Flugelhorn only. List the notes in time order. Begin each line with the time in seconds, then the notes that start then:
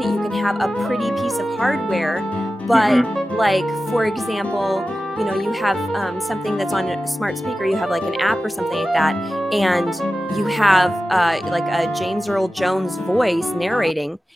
0.03 A#4
0.17 G#4
0.30 B4
0.59 G#4
0.74 B4
0.84 D#5 E5
1.00 C#5
1.31 A#4
1.57 A4
2.01 G4
2.15 A4
2.88 G4
3.03 A4
3.15 C#5
3.29 C5
3.60 A#4
3.86 A4
4.17 G4
4.43 F4
4.59 G4
4.75 F4
4.88 G4
5.17 A4
5.32 G4
5.45 A#4
5.58 C5
5.73 A4
5.88 A#4
6.01 A4
6.15 A4
6.46 G4
6.59 F4
7.44 A4
7.59 C5
7.72 E5
7.85 D5
8.16 C5
8.59 A#4
8.73 D5
8.86 F5
8.99 E5
9.30 C#5
9.72 G4
9.87 A4
9.99 C#5
10.12 C5
10.44 A#4
10.56 A4
10.70 F4
11.13 A4
11.27 G4
11.42 F4
12.57 F#4
12.85 E4
13.41 F#4
13.71 G4
13.85 A4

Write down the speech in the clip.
You can have a pretty piece of hardware. But mm-hmm. like for example you know you have um, something that's on a smart speaker. You have like an app or something like that. And you have uh, like a james earl jones voice narrating.